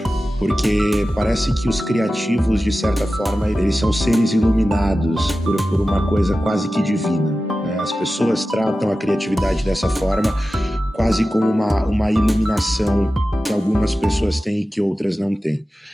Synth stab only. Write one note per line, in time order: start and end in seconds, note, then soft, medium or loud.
0.05 0.27 G3 medium
0.05 0.28 B3 medium
0.05 0.28 E4 medium
0.05 0.28 F#4 loud
0.50 0.71 G3 medium
0.50 0.71 B3 medium
0.50 0.71 E4 medium
0.50 0.71 F#4 medium
1.22 1.44 G3 medium
1.22 1.44 B3 medium
1.22 1.44 E4 medium
1.22 1.44 F#4 loud
1.67 2.06 G3 medium
1.67 2.06 B3 medium
1.67 2.06 E4 medium
1.67 2.06 F#4 medium
2.09 2.36 G3 medium
2.09 2.36 B3 medium
2.09 2.36 E4 medium
2.09 2.36 F#4 medium
2.38 2.60 G3 medium
2.38 2.60 C4 medium
2.38 2.61 E4 medium
2.38 2.61 G4 loud
2.83 3.04 G3 medium
2.83 3.04 C4 medium
2.83 3.04 E4 medium
2.83 3.04 G4 medium
3.55 3.77 G3 loud
3.55 3.77 C4 medium
3.55 3.77 E4 medium
3.55 3.77 G4 loud
4.00 4.39 G3 medium
4.00 4.39 C4 medium
4.00 4.39 E4 medium
4.00 4.39 G4 medium
4.42 4.69 G3 medium
4.42 4.69 C4 medium
4.42 4.70 E4 medium
4.42 4.70 G4 medium
4.71 4.94 G3 loud
4.71 4.94 A3 medium
4.71 4.94 D4 medium
4.71 4.94 G4 loud
5.17 5.37 G3 medium
5.17 5.37 A3 medium
5.17 5.37 D4 medium
5.17 5.38 G4 medium
5.88 6.10 G3 loud
5.88 6.10 A3 medium
5.88 6.10 D4 medium
5.88 6.10 G4 loud
6.33 6.72 G3 medium
6.33 6.72 A3 medium
6.33 6.72 D4 medium
6.33 6.72 G4 medium
6.75 7.02 G3 medium
6.75 7.02 A3 medium
6.75 7.02 D4 medium
6.75 7.02 G4 medium
7.04 7.26 G3 medium
7.04 7.26 B3 medium
7.04 7.26 D4 medium
7.04 7.27 G4 loud
7.49 7.70 G3 medium
7.49 7.70 B3 medium
7.49 7.70 D4 medium
7.49 7.70 G4 medium
8.21 8.43 G3 loud
8.21 8.43 B3 medium
8.21 8.43 D4 medium
8.21 8.43 G4 loud
8.66 9.05 G3 medium
8.66 9.05 B3 medium
8.66 9.05 D4 medium
8.66 9.05 G4 medium
9.08 9.35 G3 medium
9.08 9.35 B3 medium
9.08 9.35 D4 medium
9.08 9.36 G4 medium
9.37 9.59 G3 medium
9.37 9.59 B3 medium
9.37 9.59 E4 medium
9.37 9.60 F#4 loud
9.82 10.03 G3 medium
9.82 10.03 B3 medium
9.82 10.03 E4 medium
9.82 10.03 F#4 medium
10.54 10.76 G3 loud
10.54 10.76 B3 medium
10.54 10.76 E4 medium
10.54 10.76 F#4 loud
10.99 11.38 G3 medium
10.99 11.38 B3 medium
10.99 11.38 E4 medium
10.99 11.38 F#4 medium
11.41 11.68 G3 medium
11.41 11.68 B3 medium
11.41 11.69 E4 medium
11.41 11.69 F#4 medium
11.70 11.92 G3 medium
11.70 11.93 C4 medium
11.70 11.93 E4 medium
11.70 11.93 G4 loud
12.16 12.36 G3 medium
12.16 12.36 C4 medium
12.16 12.36 E4 medium
12.16 12.36 G4 medium
12.87 13.09 G3 loud
12.87 13.09 C4 medium
12.87 13.09 E4 medium
12.87 13.09 G4 loud
13.32 13.71 G3 medium
13.32 13.71 C4 medium
13.32 13.71 E4 medium
13.32 13.72 G4 medium
13.75 14.02 G3 medium
13.75 14.02 C4 medium
13.75 14.02 E4 medium
13.75 14.02 G4 medium
14.04 14.26 G3 medium
14.04 14.26 A3 medium
14.04 14.26 D4 medium
14.04 14.26 G4 loud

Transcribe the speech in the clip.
Porque parece que os criativos, de certa forma, eles são seres iluminados por, por uma coisa quase que divina. Né? As pessoas tratam a criatividade dessa forma, quase como uma, uma iluminação que algumas pessoas têm e que outras não têm.